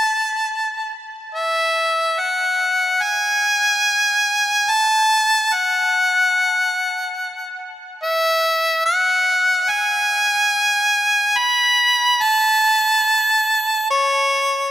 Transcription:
harmonica
Already playing: A5
1.35 E5
2.19 F#5
3.02 G#5
4.70 A5
5.53 F#5
8.03 E5
8.85 F#5
9.70 G#5
11.37 B5
12.22 A5
13.90 C#5

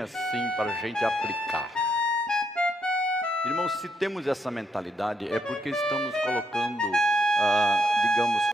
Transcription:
bandoneon
0.14 F#5
0.67 A5
0.95 G#5
1.21 A5
1.48 A5
1.75 A#5
2.29 G#5
2.56 F5
2.83 F#5
3.23 E5
5.31 D5
5.45 C#5
5.72 D5
6.13 D#5
6.26 F#5
6.54 G#5
6.79 A#5
6.93 G#5

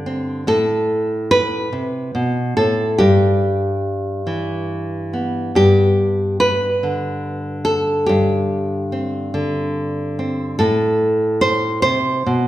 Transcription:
nylon-string guitar
Already playing: G2 D3 G4
0.06 C4
0.47 A2 A4
1.31 B4
1.73 C3
2.15 B2
2.57 A2 A4
2.98 G2 G4
4.27 E3
5.13 B3
5.55 G2 G4
6.40 B4
6.83 D3
7.65 A4
8.06 G2 G4
8.92 C4
9.34 D3
10.19 C4
10.59 A2 A4
11.41 C5
11.82 C3 C5
12.26 B2

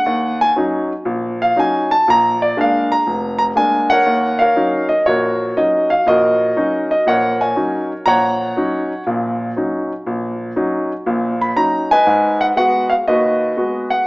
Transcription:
grand piano
Already playing: F#5
0.06 D#2
0.41 G#5
0.56 F#3 C#4 D#4
1.05 A#1
1.42 F5
1.56 F#3 C#4 D#4 G#5
1.91 A5
2.08 A#1 A#5
2.42 D5
2.57 G#3 A#3 D4 F5
2.92 A#5
3.07 F1
3.39 A#5
3.56 G#3 A#3 D4 G#5
3.90 A#4 C#5 F#5
4.06 D#2
4.39 A#4 C#5 F5
4.56 F#3 C#4 D#4
4.89 D#5
5.06 A#1 F#4 A#4 C#5
5.57 F#3 C#4 D#4 D#5
5.90 F5
6.06 A#1 F#4 A#4 D#5
6.56 F#3 C#4 D#4
6.91 D#5
7.06 A#1 A#4 C#5 F#5
7.41 C#5 G#5
7.56 F#3 C#4 D#4
8.06 A#1 C#5 F#5 A#5
8.57 F#3 C#4 D#4
9.06 A#1 A#2
9.56 F#3 C#4 D#4
10.06 A#1
10.56 F#3 C#4 D#4
11.06 A#1 A#2
11.41 B5
11.56 F#3 C#4 D#4 A#5
11.91 B4 D#5 G#5
12.07 G#2
12.41 F#5
12.56 G#3 B3 F#4 F#5
12.90 F5
13.08 D#2 F#4 B4 D#5
13.57 G#3 B3 F#4
13.90 F#5

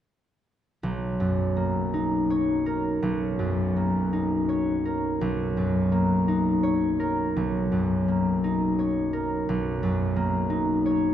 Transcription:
harp
0.83 B1
1.20 F#2
1.57 A#3
1.94 D#4
2.30 C#5
2.66 A#4
3.02 B1
3.39 F#2
3.76 A#3
4.13 D#4
4.49 C#5
4.85 A#4
5.21 B1
5.57 F#2
5.92 A#3
6.28 D#4
6.63 C#5
7.00 A#4
7.36 B1
7.72 F#2
8.08 A#3
8.44 D#4
8.79 C#5
9.13 A#4
9.49 B1
9.83 F#2
10.16 A#3
10.50 D#4
10.86 C#5

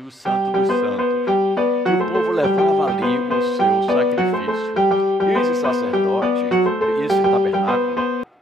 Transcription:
upright piano
0.25 G3 G4 G5
0.54 G3 G4 G5
0.69 B3 B4 C5
0.98 B3 B4 C5
1.27 G3 G4 G5
1.57 B3 B4 D5
1.85 F#3 F#4 F#5
2.00 A3 A4 C5
2.14 A3 A4 C5
2.43 G3 G4 G5
2.58 G3 G4 G5
2.87 G3 G4 G5
3.02 B3 B4 C5
3.30 B3 B4 C5
3.59 G3 G4 G5
3.88 B3 B4 D5
4.17 F#3 F#4 F#5
4.33 A3 A4 C5
4.48 A3 A4 C5
4.76 G3 G4 G5
4.91 G3 G4 G5
5.20 G3 G4 G5
5.35 B3 B4 C5
5.64 B3 B4 C5
5.93 G3 G4 G5
6.22 B3 B4 D5
6.51 F#3 F#4 F#5
6.65 A3 A4 C5
6.81 A3 A4 C5
7.09 G3 G4 G5
7.24 G3 G4 G5
7.53 G3 G4 G5
7.67 B3 B4 C5
7.97 B3 B4 C5

